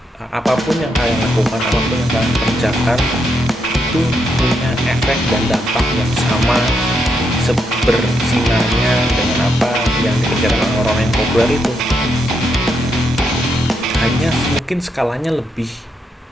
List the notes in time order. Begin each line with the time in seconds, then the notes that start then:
0.46 snare
0.58 snare
0.70 snare
0.96 E1 E2 B2, kick, open hi-hat
1.08 E1 E2 B2
1.21 E1 E2 B2, open hi-hat
1.46 snare, open hi-hat
1.72 D2 D3 A3, kick
1.85 E1 E2 B2
1.96 open hi-hat
2.10 E1 E2 B2
2.22 E1 E2 B2, snare, open hi-hat
2.35 B1 B2 F#3, kick
2.47 E1 E2 B2, snare, open hi-hat
2.73 E1 E2 B2, open hi-hat
2.98 E1 E2 B2, kick, open hi-hat
3.11 E1 E2 B2
3.24 E1 E2 B2, open hi-hat
3.49 snare, open hi-hat
3.74 D2 D3 A3, kick
3.88 E1 E2 B2
4.00 open hi-hat
4.13 E1 E2 B2
4.25 E1 E2 B2, open hi-hat
4.39 B1 B2 F#3, kick
4.51 E1 E2 B2, snare, open hi-hat
4.78 E1 E2 B2, open hi-hat
5.02 E1 E2 B2, kick, crash
5.15 E1 E2 B2
5.28 E1 E2 B2, open hi-hat
5.53 snare, open hi-hat
5.77 D2 D3 A3, kick, open hi-hat
5.90 E1 E2 B2
6.05 open hi-hat
6.16 E1 E2 B2
6.29 E1 E2 B2, snare, open hi-hat
6.42 A#1 A#2 F3 A#3, kick
6.55 snare, open hi-hat
6.67 B1 B2 F#3 B3, kick
6.80 open hi-hat
6.92 E1 E2 B2
7.06 E1 E2 B2, kick, open hi-hat
7.19 E1 E2 B2
7.32 E1 E2 B2, open hi-hat
7.57 snare, open hi-hat
7.82 D2 D3 A3, kick
7.95 E1 E2 B2
8.08 open hi-hat
8.20 E1 E2 B2
8.33 E1 E2 B2, open hi-hat
8.46 A#1 A#2 F3 A#3, kick
8.60 snare, open hi-hat
8.71 B1 B2 F#3 B3, kick
8.85 open hi-hat
8.97 E1 E2 B2
9.10 E1 E2 B2, kick, crash
9.23 E1 E2 B2
9.35 E1 E2 B2, open hi-hat
9.61 snare, open hi-hat
9.86 D2 D3 A3, kick, open hi-hat
9.98 E1 E2 B2
10.11 open hi-hat
10.24 E1 E2 B2
10.36 E1 E2 B2, open hi-hat
10.49 B1 B2 F#3, kick
10.62 E1 E2 B2, snare, open hi-hat
10.87 E1 E2 B2, open hi-hat
11.13 E1 E2 B2, kick, open hi-hat
11.28 E1 E2 B2
11.39 E1 E2 B2, open hi-hat
11.64 snare, open hi-hat
11.90 D2 D3 A3, kick, open hi-hat
12.04 E1 E2 B2
12.16 open hi-hat
12.30 E1 E2 B2
12.42 E1 E2 B2, snare, open hi-hat
12.54 B1 B2 F#3, kick
12.67 E1 E2 B2, snare, open hi-hat
12.93 E1 E2 B2, open hi-hat
13.18 E1 E2 B2, kick, crash
13.31 E1 E2 B2
13.43 E1 E2 B2, open hi-hat
13.70 snare, open hi-hat
13.94 D2 D3 A3, kick, open hi-hat
14.06 E1 E2 B2
14.20 open hi-hat
14.32 E1 E2 B2
14.44 E1 E2 B2, open hi-hat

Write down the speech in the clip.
apa pun yang kalian lakukan apa pun yang kalian kerjakan itu punya efek dan dampak yang sama sebersinarnya dengan apa yang dikerjakan oleh orang-orang yang populer itu. Hanya mungkin skalanya lebih